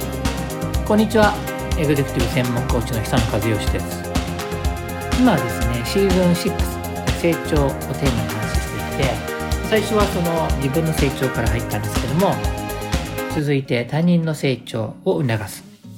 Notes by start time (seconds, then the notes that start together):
Already playing: C4 D#4 G4 C5
0.01 C2 G4, closed hi-hat, cabasa
0.13 C2 G4, closed hi-hat, cabasa
0.25 C2 C4, kick, snare, clap, closed hi-hat, cabasa
0.37 C2 D#4, closed hi-hat, high tom, cabasa
0.50 G4, closed hi-hat, cabasa
0.61 G1 G4, closed hi-hat, high tom, cabasa
0.74 C2 C4, kick, closed hi-hat, cabasa
0.86 G1 D#4, closed hi-hat, cabasa
0.98 C2 G4, closed hi-hat, cabasa
1.10 G1 G4, closed hi-hat, cabasa
1.22 A#1 C4, kick, snare, clap, closed hi-hat, high tom, cabasa
1.34 C2 D#4, closed hi-hat, cabasa
1.47 C4 D#4 G4 C5, closed hi-hat, cabasa
1.59 C2 G4, closed hi-hat, cabasa
1.71 G1 C4 D#4 G4 C5, kick, closed hi-hat, cabasa
1.84 G1 D#4, closed hi-hat, cabasa
1.96 G1 G4, closed hi-hat, cabasa
2.08 G1 G4, closed hi-hat, cabasa
2.20 C2 C4, kick, snare, clap, closed hi-hat, cabasa
2.33 C2 D#4, closed hi-hat, high tom, cabasa
2.45 G4, clap, closed hi-hat, cabasa
2.57 C2 G4, closed hi-hat, high tom, cabasa
2.69 C2 C4, kick, closed hi-hat, cabasa
2.81 C2 D#4, closed hi-hat, cabasa
2.93 C2 G4, closed hi-hat, cabasa
3.05 C2 G4, closed hi-hat, cabasa
3.18 C2 C4, kick, snare, clap, closed hi-hat, cabasa
3.29 C2 D#4, closed hi-hat, cabasa
3.42 C4 D#4 G4 C5, closed hi-hat, cabasa
3.54 C2 G4, closed hi-hat, cabasa
3.67 F2 C4 F4 G#4 C5, kick, closed hi-hat, cabasa
3.79 F2 F4, closed hi-hat, cabasa
3.91 F2 G#4, closed hi-hat, cabasa
4.04 F2 G#4, closed hi-hat, cabasa
4.15 F2 C4, kick, snare, clap, closed hi-hat, cabasa
4.27 F2 F4, closed hi-hat, high tom, cabasa
4.39 G#4, clap, closed hi-hat, cabasa
4.52 F1 G#4, closed hi-hat, high tom, cabasa
4.64 F2 C4, kick, closed hi-hat, cabasa
4.76 F1 F4, closed hi-hat, cabasa
4.89 F2 G#4, closed hi-hat, cabasa
5.01 F1 G#4, closed hi-hat, cabasa
5.13 D#2 C4, kick, snare, clap, closed hi-hat, high tom, cabasa
5.25 F2 F4, closed hi-hat, cabasa
5.37 C4 F4 G#4 C5, closed hi-hat, cabasa
5.49 F2 G#4, closed hi-hat, cabasa
5.61 C2 C4 F4 G#4 C5, kick, closed hi-hat, cabasa
5.74 C2 F4, closed hi-hat, cabasa
5.86 C2 G#4, closed hi-hat, cabasa
5.98 C2 G#4, closed hi-hat, cabasa
6.10 F2 C4, kick, snare, clap, closed hi-hat, cabasa
6.23 F2 F4, closed hi-hat, high tom, cabasa
6.35 G#4, closed hi-hat, cabasa
6.47 F2 G#4, closed hi-hat, high tom, cabasa
6.59 F2 C4, kick, closed hi-hat, cabasa
6.71 F2 F4, closed hi-hat, cabasa
6.84 F2 G#4, closed hi-hat, cabasa
6.96 F2 G#4, closed hi-hat, cabasa
7.08 F2 C4, kick, snare, clap, closed hi-hat, cabasa
7.20 F2 F4, closed hi-hat, cabasa
7.32 C4 F4 G#4 C5, closed hi-hat, cabasa
7.45 F2 G#4, closed hi-hat, cabasa
7.56 D#2 A#3 D#4 G4 A#4, kick, closed hi-hat, cabasa
7.69 D#2 D#4, closed hi-hat, cabasa
7.81 D#2 G4, closed hi-hat, cabasa
7.94 D#2 G4, closed hi-hat, cabasa
8.06 D#2 A#3, kick, snare, clap, closed hi-hat, cabasa
8.17 D#2 D#4, closed hi-hat, high tom, cabasa
8.29 G4, clap, closed hi-hat, cabasa
8.42 A#1 G4, closed hi-hat, high tom, cabasa
8.54 D#2 A#3, kick, closed hi-hat, cabasa
8.66 A#1 D#4, closed hi-hat, cabasa
8.79 D#2 G4, closed hi-hat, cabasa
8.91 A#1 G4, closed hi-hat, cabasa
9.03 A#1 A#3, kick, snare, clap, closed hi-hat, high tom, cabasa
9.15 D#2 D#4, closed hi-hat, cabasa
9.28 A#3 D#4 G4 A#4, closed hi-hat, cabasa
9.40 D#2 G4, closed hi-hat, cabasa
9.51 A#1 A#3 D#4 G4 A#4, kick, closed hi-hat, cabasa
9.64 A#1 D#4, closed hi-hat, cabasa
9.76 A#1 G4, closed hi-hat, cabasa
9.88 A#1 G4, closed hi-hat, cabasa
10.00 D#2 A#3, kick, snare, clap, closed hi-hat, cabasa
10.13 D#2 D#4, closed hi-hat, high tom, cabasa
10.25 G4, closed hi-hat, cabasa
10.36 D#2 G4, closed hi-hat, high tom, cabasa
10.50 D#2 A#3, kick, closed hi-hat, cabasa
10.62 D#2 D#4, closed hi-hat, cabasa
10.74 D#2 G4, closed hi-hat, cabasa
10.86 D#2 G4, closed hi-hat, cabasa
10.98 D#2 A#3, kick, snare, clap, closed hi-hat, cabasa
11.10 D#2 D#4, closed hi-hat, cabasa
11.22 A#3 D#4 G4 A#4, closed hi-hat, cabasa
11.35 D#2 G4, closed hi-hat, cabasa
11.46 G#1 C4 D#4 G#4 C5, kick, closed hi-hat, cabasa
11.59 G#1 D#4, closed hi-hat, cabasa
11.71 G#1 G#4, closed hi-hat, cabasa
11.84 G#1 G#4, closed hi-hat, cabasa
11.96 G#1 C4, kick, snare, clap, closed hi-hat, cabasa
12.08 G#1 D#4, closed hi-hat, high tom, cabasa
12.20 G#4, clap, closed hi-hat, cabasa
12.32 G#2 G#4, closed hi-hat, high tom, cabasa
12.44 G#1 C4, kick, closed hi-hat, cabasa
12.57 G#2 D#4, closed hi-hat, cabasa
12.69 G#1 G#4, closed hi-hat, cabasa
12.81 G#2 G#4, closed hi-hat, cabasa
12.93 D#2 C4, kick, snare, clap, closed hi-hat, high tom, cabasa
13.05 G#1 D#4, closed hi-hat, cabasa
13.18 C4 D#4 G#4 C5, closed hi-hat, cabasa
13.30 G#1 G#4, closed hi-hat, cabasa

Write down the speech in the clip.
こんにちは。エグゼクティブ専門コーチの久野和義です。今はですねシーズン6で成長をテーマに話していて 最初はその自分の成長から入ったんですけども続いて他人の成長を促す